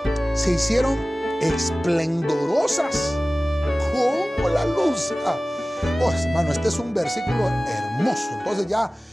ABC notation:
X:1
M:4/4
L:1/16
Q:"Swing" 1/4=83
K:D
V:1 name="Soprano saxophone"
c4 A6 z2 B2 c2 | d4 c4 d4 d4 | e4 z2 f2 ^g4 g3 z |]
V:2 name="Ukulele"
[CEGA]4 [CEGA]2 [CEA]2 [CEGA]4 [CEGA]2 [CEA]2 | [DFA]4 [DFAc]2 [DFc]2 [DFA]4 [DFA]2 [DF]2 | [DE^GB]4 [DEGB]2 [DEB]2 [DEGB]4 [DEGB]2 [DEB]2 |]
V:3 name="Upright bass" clef=bass
A,,,8 E,,2 z6 | D,,8 A,,,2 z6 | E,,8 B,,,2 z6 |]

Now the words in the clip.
se hicieron esplendorosas como la luz. Ah, oh, hermano, este es un versículo hermoso. Entonces ya